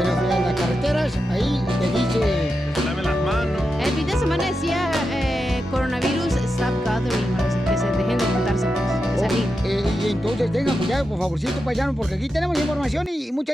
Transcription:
0.04 B1 G3 B3 D4 D5, ride
0.17 F#4 F#5
0.30 B1 G4 G5, ride
0.58 B1, snare, clap, ride
0.86 B1, kick, ride
1.13 B1, kick, ride
1.40 B1 G3 B3 D4, kick, ride
1.67 B1 D4 D5, snare
1.82 snare
1.94 B1 E4 E5, snare
2.08 snare
2.22 D2 D3 F#3 A3 D4 F#4 D5, kick, crash
2.50 D2, ride
2.76 D2, snare, clap, ride
3.04 D2 F#3 A3 D4 D5, kick, ride
3.31 D2, kick, ride
3.58 D2, kick, ride
3.72 ride
3.85 D2, snare, clap, ride
4.12 D2 B3 B4, kick, ride
4.26 ride
4.39 F#1 C#3 F#3 C#4 E4 C#5, ride
4.66 F#1 E3 A3 C#4, ride
4.94 F#1, snare, clap, ride
5.21 F#1, kick, ride
5.49 F#1, kick, ride
5.76 F#1, kick, ride
5.90 ride
6.03 F#1 E3 A3 C#4 C#5, snare, clap, ride
6.30 B1 D3 B3 F#4 B4, kick, snare, ride
6.58 F#3 B3 D4 B4, ride
6.85 B1, ride
7.11 B1, snare, clap, ride
7.39 B1 D4 D5, kick, ride
7.66 B1 E4 E5, kick, ride
7.80 D4 D5
7.93 B1 F#3 B3 D4, kick, ride
8.08 D4 D5
8.20 B1 E4 E5, snare, clap, ride
8.35 F#4 F#5
8.47 B1, kick, ride
8.62 E4 E5
8.75 B1 G3 B3 D4 G4 D5, ride
8.89 E4 E5
9.02 B1 D4 D5, ride
9.30 B1, snare, clap, ride
9.57 B1, kick, ride
9.84 A1 E3 A3 C#4 A4, kick, snare
9.98 snare
10.12 A1
10.26 snare
10.39 A1
10.66 A1, snare
10.80 snare
10.93 D2, kick, closed hi-hat
11.21 D2, closed hi-hat
11.47 D2, snare, clap, closed hi-hat
11.75 D2, kick, closed hi-hat
12.02 D2, kick, closed hi-hat
12.29 D2, kick, closed hi-hat
12.56 D2, snare, clap, closed hi-hat
12.83 D2, kick, snare, closed hi-hat

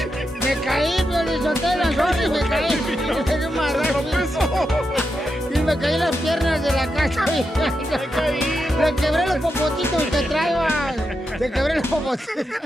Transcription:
Already playing: B2 D3 B3 D4 B4 C#5
0.00 F#4 C#5
0.13 B1, closed hi-hat
0.27 shaker
0.41 B1, snare, closed hi-hat, tambourine, shaker
0.55 B3 D4 F#4 C#5, shaker
0.69 B1 A4, closed hi-hat, shaker
0.84 shaker
0.98 F#1 F#3 A3 C#4 F#4 C#5, kick, closed hi-hat, shaker
1.12 shaker
1.26 F#1 B4, closed hi-hat
1.40 A3 C#4 F#4 C#5, shaker
1.55 F#1, snare, closed hi-hat, tambourine, shaker
1.70 shaker
1.83 F#1 A3 C#4 F#4 C#5, kick, closed hi-hat, shaker
1.99 shaker
2.12 F#1 C#5, kick, closed hi-hat, shaker
2.27 A3 C#4 F#4 G#4, shaker
2.41 F#1 A4, kick, closed hi-hat
2.56 shaker
2.69 F#1 B4, snare, closed hi-hat, tambourine, shaker
2.83 A3 C#4 F#4 C#5, shaker
2.97 F#1 A4, closed hi-hat, shaker
3.13 shaker
3.26 B1 B2 D3 B3 D4 F#4 C#5, kick, closed hi-hat, shaker
3.41 shaker
3.55 B1 B4, closed hi-hat
3.69 B3 D4 F#4 A4, shaker
3.84 B1, snare, closed hi-hat, tambourine, shaker
3.98 shaker
4.11 B1 B3 D4 F#4 C#5, kick, closed hi-hat, shaker
4.27 shaker
4.40 B1 C#5, kick, closed hi-hat, shaker
4.55 B3 D4 F#4 C#5, shaker
4.69 B1 A4, kick, closed hi-hat
4.83 shaker
4.97 B1 B4, snare, closed hi-hat, tambourine, shaker
5.12 B3 D4 F#4 C#5, shaker
5.26 B1 B4, closed hi-hat, shaker
5.41 shaker
5.55 E2 E3 G#3 B3 E4 G#4 E5, kick, closed hi-hat, shaker
5.69 shaker
5.84 E2 B4, closed hi-hat
5.98 B3 E4 G#4 E5, shaker
6.12 E2, snare, closed hi-hat, tambourine, shaker
6.27 shaker
6.41 E2 B3 E4 G#4 E5, kick, closed hi-hat, shaker
6.55 shaker
6.69 E2 E5, kick, closed hi-hat, shaker
6.83 B3 E4 G#4 E5, shaker
6.98 E2, kick, closed hi-hat
7.12 shaker
7.26 E2 F#5, snare, closed hi-hat, tambourine, shaker
7.41 B3 E4 G#4 E5, shaker
7.55 B1 B2 D3 B3 D4 F#4 A4 C#5, kick, closed hi-hat, shaker
7.70 shaker
7.84 closed hi-hat, shaker
7.98 shaker
8.12 B1 B4, closed hi-hat, shaker
8.27 B3 D4 F#4 C#5, shaker
8.41 B1 C#5, snare, closed hi-hat, tambourine, shaker
8.56 shaker
8.69 B1 B3 D4 F#4 B4 C#5, kick, closed hi-hat, shaker
8.84 shaker
8.98 B1, kick, closed hi-hat, shaker
9.12 B3 D4 F#4 C#5, shaker
9.26 B1, closed hi-hat, shaker
9.41 shaker
9.54 B1 A4, snare, shaker
9.69 B3 D4 F#4 C#5, shaker
9.83 B1 B4, snare, shaker
9.98 snare, shaker
10.12 E1 E3 G#3 E4 F#4 B4 C#5, kick, crash
10.40 G#3 E4 F#4 B4, closed hi-hat
10.55 E1
10.69 E1 B4, snare, closed hi-hat
10.97 E1 G#3 E4 F#4 C#5, kick, closed hi-hat
11.26 E1, closed hi-hat
11.54 F#1 G#3 E4 F#4 B4, kick, closed hi-hat
11.84 E1, snare, closed hi-hat
11.97 G#3 E4 F#4 C#5

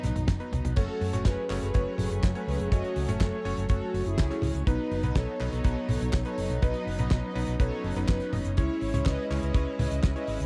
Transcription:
Already playing: F#3 B3 D#4 B4
0.03 B1, snare, closed hi-hat, high tom
0.16 B1, closed hi-hat, mid tom
0.28 F#1, kick, snare, clap, closed hi-hat, mid tom
0.40 F#3 B3 D#4 B4, closed hi-hat
0.52 B1, closed hi-hat, mid tom
0.64 B1, closed hi-hat, mid tom
0.76 F#1 F#3 A3 C#4 F#4 A4 C#5, kick, closed hi-hat, crash
1.01 F#2, open hi-hat
1.13 F#1 A3 C#4 F#4 C#5, closed hi-hat, high tom
1.25 F#1 G#4 B4, kick, snare, clap, closed hi-hat
1.50 F#1 A3 C#4 F#4 C#5, clap, open hi-hat
1.62 F#1 G#4 B4, closed hi-hat
1.74 F#1 A3 C#4 F#4 C#5, kick, closed hi-hat
1.98 F#1 G#4 B4, open hi-hat, high tom
2.11 F#1, closed hi-hat
2.23 F#1, kick, snare, clap, closed hi-hat
2.35 A3 C#4 F#4 G#4 B4 C#5, closed hi-hat
2.48 C#2, open hi-hat
2.60 F#1, closed hi-hat
2.72 F#1 A3 C#4 F#4 C#5 D#5, kick, closed hi-hat
2.84 closed hi-hat
2.96 C#2, open hi-hat
3.08 F#1 A3 C#4 F#4 A4 C#5, closed hi-hat, high tom
3.20 F#1, kick, snare, clap, closed hi-hat
3.33 A4 C#5
3.45 F#1 A3 C#4 F#4 C#5, open hi-hat
3.57 F#1, closed hi-hat
3.69 F#1 A3 C#4 F#4 A4 C#5, kick, closed hi-hat
3.94 F#1, open hi-hat
4.06 F#1 E4 G#4, closed hi-hat
4.18 C#2, kick, snare, clap, closed hi-hat
4.30 A3 C#4 F#4 C#5, snare, closed hi-hat
4.42 C#2, open hi-hat, high tom
4.55 C#2, closed hi-hat
4.67 B1 F#3 B3 D#4 B4, kick, closed hi-hat
4.91 F#1, open hi-hat
5.03 B1 F#3 B3 D#4 B4, closed hi-hat, high tom
5.15 B1 A4 C#5, kick, snare, clap, closed hi-hat
5.40 B1 F#3 B3 D#4 B4, clap, open hi-hat
5.52 B1 A4 C#5, closed hi-hat
5.64 B1 F#3 B3 D#4 B4, kick, closed hi-hat
5.89 B1 A4 C#5, open hi-hat, high tom
6.01 B1, closed hi-hat
6.13 B1, kick, snare, clap, closed hi-hat
6.25 F#3 B3 D#4 A4 B4 C#5, closed hi-hat
6.38 F#1, open hi-hat
6.50 B1, closed hi-hat
6.62 B1 F#3 B3 C#4 D#4 B4 D#5, kick, closed hi-hat
6.74 closed hi-hat
6.87 F#1, open hi-hat
6.99 B1 F#3 B3 D#4 B4 D#5, closed hi-hat, high tom
7.11 B1, kick, snare, clap, closed hi-hat
7.23 B4 D#5
7.35 B1 F#3 B3 D#4 B4, open hi-hat
7.47 B1, closed hi-hat
7.60 B1 F#3 B3 D#4 A4 B4 C#5, kick, closed hi-hat
7.84 F#1, open hi-hat
7.96 F#1 F#3 B3 D#4 B4, closed hi-hat
8.08 F#1, kick, snare, clap, closed hi-hat
8.20 snare, closed hi-hat
8.33 F#1 F#3 B3 D#4 D#5, open hi-hat, high tom
8.45 F#1, closed hi-hat
8.57 C#2 G#3 C#4 E4 C#5, kick, closed hi-hat
8.81 G#1, open hi-hat
8.94 C#2 G#3 C#4 E4 C#5, closed hi-hat, high tom
9.05 C#2 B4 D#5, kick, snare, clap, closed hi-hat
9.30 C#2 G#3 C#4 E4 C#5, clap, open hi-hat
9.43 C#2 B4 D#5, closed hi-hat
9.54 C#2 G#3 C#4 E4 C#5, kick, closed hi-hat
9.79 C#2 B4 D#5, open hi-hat, high tom
9.91 C#2, closed hi-hat
10.03 C#2, kick, snare, clap, closed hi-hat
10.16 G#3 C#4 E4 B4 C#5 D#5, closed hi-hat
10.27 G#1, open hi-hat
10.40 C#2, closed hi-hat

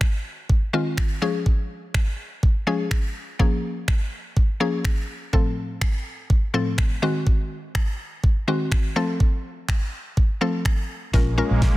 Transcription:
0.01 finger snap, kick
0.49 kick
0.73 D#3 G#3 C4 F4
0.97 finger snap, kick
1.22 F3 G#3 C#4 G#4
1.46 kick
1.94 finger snap, kick
2.43 kick
2.67 F3 G#3 C#4 G#4
2.91 finger snap, kick
3.39 F3 A#3 C#4 G#4, kick
3.88 finger snap, kick
4.37 kick
4.60 F3 A#3 C#4 G#4
4.85 finger snap, kick
5.33 A2 F3 A3 C4 A4, kick
5.81 finger snap, kick
6.30 kick
6.54 A2 F3 A3 C4 A4
6.78 finger snap, kick
7.02 D#3 G#3 C4 F#4
7.27 kick
7.75 finger snap, kick
8.24 kick
8.48 D#3 G#3 C4 F#4
8.72 finger snap, kick
8.96 F3 A3 C4 A4
9.20 kick
9.69 finger snap, kick
10.17 kick
10.41 F3 A3 C4 A4
10.65 finger snap, kick
11.13 A#1 G#3 A#3 C#4 F4 A#4, kick, snare
11.38 G#3 C#4 F4 A#4
11.51 A#1
11.62 kick, snare

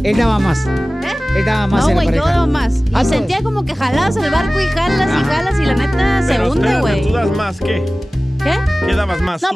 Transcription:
0.05 C2
0.12 C#2 F3 A#3 D#4 F4, snare
0.23 C2, kick, crash
0.39 A4, snare, ride
0.50 hi-hat pedal
0.65 G3 C4 F4 G4 A4, ride
0.76 G1, ride
0.88 E4
0.93 F4
1.02 D5, hi-hat pedal, ride
1.18 C5, ride
1.28 C2, ride
1.55 hi-hat pedal, ride
1.70 F3 A#3 D#4 G4, ride
1.81 G1, ride
2.07 hi-hat pedal, ride
2.16 D#2
2.23 G2, ride
2.33 C2 G3 C4 F4 A4, ride
2.60 A#1, hi-hat pedal, ride
2.75 ride
2.86 G1, ride
3.02 F3 A#3 D#4 G4
3.13 A#1, hi-hat pedal, ride
3.39 C2, ride
3.65 G2, hi-hat pedal
3.81 snare
3.92 G1 D#3 A3 D4 F4, snare
4.07 mid tom
4.19 G4, snare, hi-hat pedal
4.34 F3 A#3 D#4 G4, kick, crash
4.45 F1 D#5
4.72 hi-hat pedal, ride
4.86 C2 F3 A#3 D#4 G#4 C5, ride
4.97 G#1 G4, ride
5.24 A#4, hi-hat pedal, ride
5.39 C2, ride
5.50 C2 G#4, ride
5.65 F3 A#3 D#4 G#4
5.77 G4, hi-hat pedal, ride
5.92 G3 C4 F4 A#4, ride
6.03 G#1
6.30 hi-hat pedal, ride
6.45 ride
6.55 C2 G3 C4 F4 A#4, ride
6.82 D#3 G#3 D4 G4, hi-hat pedal, ride
6.98 ride
7.08 F2, ride
7.23 D#3 G#3 D4 G4
7.35 hi-hat pedal, ride
7.50 ride
7.60 F2 G#3 D4 G4 C5, ride
7.87 hi-hat pedal, ride
8.02 muted upright bass stroke, ride
8.13 C2, ride
8.39 G4, hi-hat pedal, ride
8.55 ride
8.65 F2 D#5, ride
8.82 G3 C4 F4 A#4
8.91 D#2, hi-hat pedal, ride
9.09 C5
9.18 D#2 G#4, ride

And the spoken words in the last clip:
Él daba más. ¿Eh? Él daba más no, güey, yo daba más. Y Ah, sentía como que jalabas el barco y jalas y jalas y la neta se Pero hunde, espérate, güey. ¿tú das más qué? ¿Qué? ¿Qué dabas más No, tú?